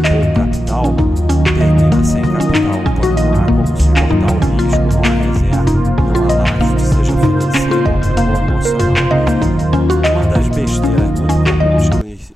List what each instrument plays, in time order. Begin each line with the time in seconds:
Already playing: upright bass D#2, synth keys D#3 F#3 A#3 F4, analog synth pad D#3 A#3
0.04 synth pluck D#5, clap, open hi-hat, shaker
0.22 mid tom, shaker
0.36 upright bass A#1, synth pluck A#3, kick, cajon slap
0.45 analog synth pad F4
0.53 open hi-hat, shaker
0.67 open hi-hat, shaker
0.74 analog synth pad D#5
0.84 synth pluck C#4, shaker
0.97 upright bass D#2, synth keys D#3 F#3 A#3 F4, synth pluck D#4, kick, cajon bass, mid tom
1.02 analog synth pad F#3
1.16 shaker
1.29 synth pluck C#4, open hi-hat, shaker
1.46 synth pluck F#4, kick, cajon slap, clap, open hi-hat, shaker
1.60 synth keys D#3 F#3 A#3 D#4, synth pluck D#5
1.78 mid tom, shaker
1.90 synth keys D#3 F#3 A#3 F4, synth pluck A#3, kick, open hi-hat, shaker
2.09 open hi-hat, shaker
2.23 cajon bass
2.40 synth pluck C#4, open hi-hat, shaker
2.54 synth pluck D#4, clap, mid tom, open hi-hat, shaker
2.72 shaker
2.86 upright bass A#1, synth pluck C#4, kick, cajon slap
3.03 synth pluck F#4, open hi-hat, shaker
3.17 synth pluck D#5, open hi-hat, shaker
3.34 mid tom, shaker
3.47 upright bass A#1, synth keys D#3 F#3 A#3 F4, synth pluck A#3, kick
3.65 upright bass D#2, shaker
3.79 upright bass C#2, open hi-hat, shaker
3.96 synth pluck C#4, cajon slap, clap, open hi-hat, shaker
4.10 upright bass D#2, synth keys D#3 F#3 A#3 D#4, synth pluck D#4, mid tom
4.28 cajon bass, cajon slap, shaker
4.40 upright bass A#1, analog synth pad A#2, synth keys C#3 A#3 C4 F4, synth pluck C#4, kick, open hi-hat, shaker
4.59 synth pluck F4, open hi-hat, shaker
4.73 synth pluck D#5, cajon bass, cajon slap
4.91 mid tom, open hi-hat, shaker
5.04 synth pluck A#3, clap, open hi-hat, shaker
5.23 shaker
5.36 upright bass F1, kick, cajon slap
5.53 synth pluck C#4, open hi-hat, shaker
5.67 synth pluck D#4, mid tom, open hi-hat, shaker
5.73 analog synth pad C5
5.85 shaker
5.98 upright bass A#1, synth keys C#3 A#3 C4 F4, synth pluck C#4, cajon bass, kick
6.15 synth pluck F4, shaker
6.29 synth pluck D#5, open hi-hat, shaker
6.46 kick, cajon slap, clap, mid tom, open hi-hat, shaker
6.60 synth keys C#3 A#3 C4 D#4, synth pluck A#3
6.79 shaker
6.90 synth keys C#3 A#3 C4 F4, kick, open hi-hat, shaker
7.09 synth pluck C#4, open hi-hat, shaker
7.23 synth pluck D#4, cajon bass, mid tom
7.41 open hi-hat, shaker
7.54 synth pluck C#4, clap, open hi-hat, shaker
7.71 synth pluck F4, shaker
7.85 upright bass F1, synth pluck D#5, kick, cajon slap
8.03 mid tom, open hi-hat, shaker
8.17 synth pluck A#3, open hi-hat, shaker
8.35 shaker
8.47 synth keys C#3 A#3 C4 F4, kick
8.65 synth pluck A#4, shaker
8.79 upright bass F1, synth pluck F4, mid tom, open hi-hat, shaker
8.96 cajon slap, clap, open hi-hat, shaker
9.10 upright bass C#2, synth keys C#3 A#3 C4 D#4, synth pluck D#5
9.27 synth pluck A#3, cajon bass, cajon slap, shaker
9.40 upright bass D#2, synth keys D#3 F#3 A#3, analog synth pad D#3, synth pluck D#4, kick, mid tom, open hi-hat, shaker
9.44 synth keys F4
9.59 open hi-hat, shaker
9.73 synth pluck C#4, cajon bass, cajon slap
9.90 synth pluck F#4, open hi-hat, shaker
10.04 synth pluck D#5, clap, open hi-hat, shaker
10.22 mid tom, shaker
10.35 upright bass A#1, synth pluck A#3, kick, cajon slap
10.51 analog synth pad D#5, open hi-hat, shaker
10.67 open hi-hat, shaker
10.84 synth pluck C#4, shaker
10.97 upright bass D#2, synth keys D#3 F#3 A#3 F4, synth pluck D#4, cajon bass, kick, mid tom
11.16 shaker
11.21 analog synth pad F#3
11.29 synth pluck C#4, open hi-hat, shaker
11.46 synth pluck F#4, kick, cajon slap, clap, open hi-hat, shaker
11.60 synth keys D#3 F#3 A#3 D#4, synth pluck D#5
11.78 mid tom, shaker
11.90 synth keys D#3 F#3 A#3 F4, synth pluck A#3, kick, open hi-hat, shaker